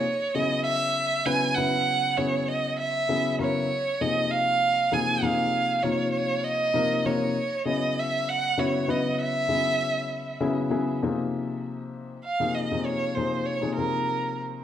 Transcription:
X:1
M:6/8
L:1/16
Q:3/8=66
K:Bbm
V:1 name="Violin"
d2 e2 _f4 a2 g2- | g2 d2 e2 _f4 d2- | d2 e2 f4 a2 f2- | f2 d2 d2 e4 d2- |
d2 e2 _f2 g2 d2 e2 | _f8 z4 | z8 f2 e2 | d2 c2 d2 B4 z2 |]
V:2 name="Grand piano"
z2 [D,G,_C_FA]6 [D,G,CF_c]2 [D,G,CFc]2- | [D,G,_C_F_c]2 [D,G,CFA]6 [D,G,CFA]2 [D,G,CFB]2 | z2 [C,F,B,EA]6 [C,F,B,EA]2 [C,F,B,EA]2- | [C,F,B,EA]2 [C,F,B,EF]6 [C,F,B,EB]2 [C,F,B,EB]2 |
z2 [D,G,_C_FA]6 [D,G,CFG]2 [D,G,CF_c]2- | [D,G,_C_F_c]2 [D,G,CFA]6 [D,G,CFA]2 [D,G,CFA]2 | [C,F,B,EA]6- [C,F,B,EA] z2 [C,F,B,EA]2 [C,F,B,EA]- | [C,F,B,EA]2 [C,F,B,EA]3 [C,F,B,EA] [C,F,B,EA]6 |]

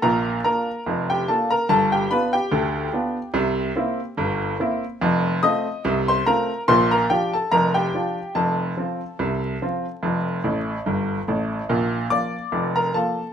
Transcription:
X:1
M:2/4
L:1/16
Q:"Swing 16ths" 1/4=72
K:Bb
V:1 name="Grand piano"
[Bb]2 [Bb]3 [Gg] [Aa] [Bb] | [Aa] [Gg] [=B=b] [Gg]4- [Gg]- | [Gg]6 z2 | z2 [ee']3 [cc'] [Bb]2 |
[cc'] [Bb] [Gg] [Aa] [Bb] [Gg]3 | [Aa]8- | [Aa]6 z2 | z2 [dd']3 [Bb] [Aa]2 |]
V:2 name="Grand piano" clef=bass
[B,,,B,,]2 [B,DF]2 [F,,,F,,]2 [B,DF]2 | [G,,,G,,]2 [=B,DF]2 [D,,D,]2 [B,DF]2 | [C,,C,]2 [B,C=E]2 [G,,,G,,]2 [B,CE]2 | [F,,,F,,]2 [A,CF]2 [C,,C,]2 [A,CF]2 |
[B,,,B,,]2 [F,DF]2 [F,,,F,,]2 [F,DF]2 | [F,,,F,,]2 [F,CF]2 [C,,C,]2 [F,CF]2 | [F,,,F,,]2 [A,,,A,,]2 [G,,,G,,]2 [A,,,A,,]2 | [B,,,B,,]2 [F,B,F]2 [F,,,F,,]2 [F,B,F]2 |]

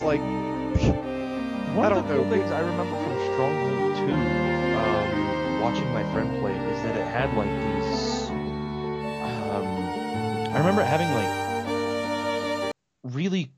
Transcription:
X:1
M:6/8
L:1/16
Q:3/8=57
K:Gm
V:1 name="Violin"
d6 e6 | d6 c2 B2 B2 | c2 B2 A2 G2 A2 B2 | c2 B2 A8 |
^F4 a2 ^f6 | g6 d6 |]
V:2 name="Violin"
A6 G6 | B12 | c12 | B6 A6 |
^F6 A2 B2 A2 | B6 B6 |]
V:3 name="Cello"
E4 D2 C2 B,4 | D6 G6 | F6 E6 | z2 D4 ^C4 =B,2 |
A,6 z6 | z6 B6 |]
V:4 name="Grand piano"
C,, G, G C c g c G C G, G,, G, | G,, G, G B, B g B G B, G, D, G, | E,, G, G C c g c G C G, E, G, | C,, B, G B e g ^C,, A, G A =e g |
D,, A, ^F A d ^f d A D A, A,, A, | G,, D B D G B, D B, D B D G |]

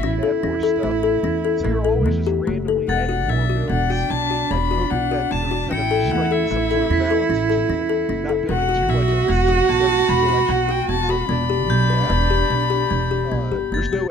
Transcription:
X:1
M:7/4
L:1/16
Q:1/4=150
K:Ador
V:1 name="Crotales"
z24 z4 | [K:Edor] a'4- a' z16 z3 e''4 | c''4- c'' z6 z b'4- b' z8 z3 | z24 z4 |
z4 g'4- g' z12 z3 a'4 |]
V:2 name="Violin"
z24 z4 | [K:Edor] f2 f2 e4 f2 g2 a4 b4 f4 a4 | g4 f2 e8 z12 z2 | f4 e4 f4 a4 b4 f2 g2 a2 b2- |
b24 z4 |]
V:3 name="Cello"
E24- E2 z2 | [K:Edor] D24- D4 | E24- E4 | F24- F4 |
D24- D2 z2 |]
V:4 name="Kalimba"
^C2 A2 C2 A2 A,2 A2 C2 A2 A,2 A2 A,2 G2 A,2 A2 | [K:Edor] B,2 F2 B,2 F2 B,2 F2 B,2 F2 B,2 F2 B,2 F2 B,2 F2 | C2 A2 A,2 A2 A,2 A2 C2 A2 C2 A2 C2 A2 C2 A2 | B,2 F2 B,2 F2 B,2 F2 B,2 F2 B,2 F2 B,2 F2 B,2 F2 |
B,2 G2 B,2 B2 B,2 G2 B,2 G2 B,2 G2 B,2 G2 B,2 G2 |]
V:5 name="Upright bass" clef=bass
A,,,2 z2 E,,4 A,,,4 E,,4 A,,,4 E,,4 F,,,4 | [K:Edor] E,,,4 B,,,4 E,,,4 B,,,4 E,,,4 B,,,4 E,,,4 | A,,,4 E,,4 A,,,4 E,,4 A,,,4 E,,4 F,,,4 | E,,,4 B,,,4 E,,,4 B,,,4 E,,,4 B,,,4 E,,,4 |
E,,,4 B,,,4 E,,,4 B,,,4 E,,,4 B,,,2 G,,,2 F,,,2 E,,,2 |]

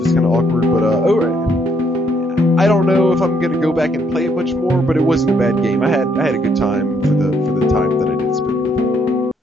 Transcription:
X:1
M:4/4
L:1/16
Q:"Swing 16ths" 1/4=103
K:Em
V:1 name="Handpan"
B,2 G B, G B, G B, E2 B, G z G B,2 | B,2 G B, G B, G B, E2 B, G B, G B,2 | C2 G C G B, G C G2 C G C G B,2 | B,2 F B, F B, F B, F2 B, F B, F B,2 |]
V:2 name="Handpan" clef=bass
E,4 B,8 B,4 | E,4 B,8 z4 | C,4 G,8 G,4 | D,4 A,8 A,4 |]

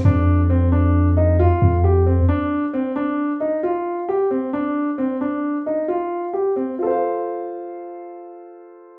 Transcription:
X:1
M:5/4
L:1/8
Q:1/4=134
K:Fmix
V:1 name="Grand piano"
D2 C D2 E F2 G C | D2 C D2 E F2 G C | D2 C D2 E F2 G C | [FAcf]8- [FAcf]2 |]
V:2 name="Sub bass" clef=bass
F,,6- F,, F,,3 | z8 z2 | z8 z2 | z8 z2 |]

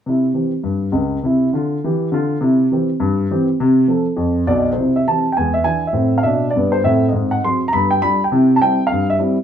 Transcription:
X:1
M:4/4
L:1/16
Q:"Swing" 1/4=203
K:C
V:1 name="Grand piano"
z16 | z16 | z16 | z12 d3 c- |
c2 e2 a3 g ^g2 e2 g3 e- | e3 f e3 d3 c2 e3 _e- | _e2 _g2 c'3 _b =b2 =g2 b3 g- | g3 a g3 f3 e2 z4 |]
V:2 name="Grand piano" clef=bass
[C,E]4 [E,CG]4 G,,4 [_D,,_D,]4 | [C,E]4 [D,F]4 [E,G]4 [D,F]4 | [C,E]4 [E,CG]4 G,,4 [E,CG]4 | C,4 [F,CA]4 F,,4 [B,,,B,,]4 |
[C,E]4 [E,CG]4 [E,,^G,]4 [E,DE]4 | [A,,C]4 [B,,D]4 [G,,B,]4 [A,,C]4 | [_A,,C]4 [_G,C_A]4 [=G,,B,]4 [=G,DF]4 | [C,E]4 [G,CE]4 G,,4 [G,CE]4 |]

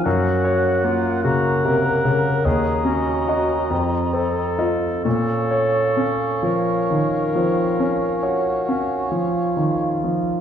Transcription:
X:1
M:12/8
L:1/8
Q:3/8=45
K:Bbm
V:1 name="Flute"
g3 b3 b4- b z | f8- f3 z |]
V:2 name="Cor anglais"
g3 g3 e4- e z | d8- d3 z |]
V:3 name="Clarinet"
G2 F G B2 A G2 F =A2 | =A3 B6 z3 |]
V:4 name="Bassoon"
B,6 D3 C2 z | D3 D2 C D G2 F3 |]
V:5 name="Grand piano" clef=bass
G,, d B, D, C, D, E,, D [Ge] F,, C [Fe] | B,, d D F, E, F, D d D F, E, F, |]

